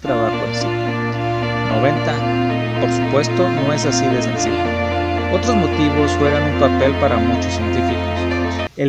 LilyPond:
<<
  \new Staff \with { instrumentName = "Violin" } { \time 4/4 \key bes \major \tempo 4 = 111 f''8 d''8 f''8 d''8 f''8 d''8 f''8 d''8 | f''8 ees''8 f''8 ees''8 f''8 ees''8 f''8 ees''8 | f''8 d''8 f''8 d''8 f''8 d''8 f''8 d''8 | f''8 ees''8 f''8 ees''8 f''8 ees''8 ees''16 d''8 ees''16 | }
  \new Staff \with { instrumentName = "Violin" } { \time 4/4 \key bes \major f'8 d'8 f'8 d'8 f'8 d'8 f'8 d'8 | f'8 ees'8 f'8 ees'8 f'8 ees'8 f'8 ees'8 | f'8 d'8 f'8 d'8 f'8 d'8 f'8 d'8 | f'8 ees'8 f'8 ees'8 f'8 ees'8 f'8 ees'8 | }
  \new Staff \with { instrumentName = "Viola" } { \time 4/4 \key bes \major d'8 bes8 d'8 bes8 d'8 bes8 d'8 bes8 | c'8 a8 c'8 a8 c'8 a8 c'8 a8 | d'8 bes8 d'8 bes8 d'8 bes8 d'8 bes8 | c'8 a8 c'8 a8 c'8 a8 c'8 a8 | }
  \new Staff \with { instrumentName = "Cello" } { \clef bass \time 4/4 \key bes \major bes,1~ | bes,1 | f,1~ | f,2.~ f,8 r8 | }
>>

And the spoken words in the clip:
trabajo en sí. 90. Por supuesto, no es así de sencillo. Otros motivos juegan un papel para muchos científicos. El